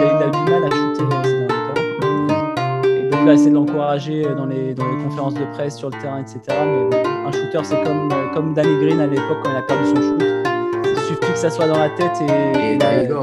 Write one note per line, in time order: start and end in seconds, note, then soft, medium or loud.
0.00 0.34 D#3 medium
0.00 3.07 A#3 medium
0.00 0.31 D#4 loud
0.33 0.46 F4 loud
0.47 0.87 D3 medium
0.47 0.70 G4 medium
0.71 1.07 A4 loud
0.99 1.39 C3 medium
1.11 1.23 F4 medium
1.24 1.48 G4 medium
1.49 1.92 A#2 medium
1.49 1.74 A4 medium
1.76 2.01 A#4 loud
2.02 2.45 D3 medium
2.02 2.28 G4 medium
2.29 2.55 D#4 medium
2.57 3.01 C3 medium
2.57 2.83 F4 medium
2.83 3.10 G4 medium
3.12 3.57 D3 medium
3.12 4.77 A#3 medium
3.12 5.61 D4 medium
3.67 4.12 F3 medium
4.23 4.69 D#3 medium
4.80 5.25 D3 medium
4.80 6.46 A3 soft
5.36 5.81 A#2 medium
5.92 6.38 A2 medium
6.49 6.94 G2 medium
6.49 8.08 A#3 medium
6.49 6.90 D4 medium
6.92 7.04 D#4 medium
7.04 7.48 A2 medium
7.04 7.31 F4 medium
7.33 7.71 G4 medium
7.59 8.01 G2 medium
7.71 7.85 D#4 medium
7.85 8.10 F4 medium
8.10 8.53 F#2 medium
8.10 9.65 D4 soft
8.10 8.61 F#4 medium
8.63 9.07 G2 medium
8.63 8.89 G4 medium
8.90 9.16 A4 medium
9.16 9.59 A2 medium
9.16 9.42 A#4 medium
9.45 9.69 C5 medium
9.69 10.10 G2 medium
9.69 12.53 D4 medium
9.69 9.94 A#4 loud
9.96 10.19 A4 medium
10.20 10.62 A#2 medium
10.20 10.45 G4 medium
10.45 10.83 F4 loud
10.73 11.14 A2 medium
10.84 10.97 G4 medium
10.97 11.22 A4 medium
11.22 11.65 A#2 medium
11.22 11.60 A#4 loud
11.61 11.74 A4 loud
11.74 12.17 A2 medium
11.74 12.01 G4 loud
12.01 12.27 F4 medium
12.28 12.70 F2 medium
12.28 12.53 D#4 medium
12.54 12.79 D4 loud
12.80 13.01 G2 medium
12.80 13.01 D4 medium
12.80 13.01 D5 loud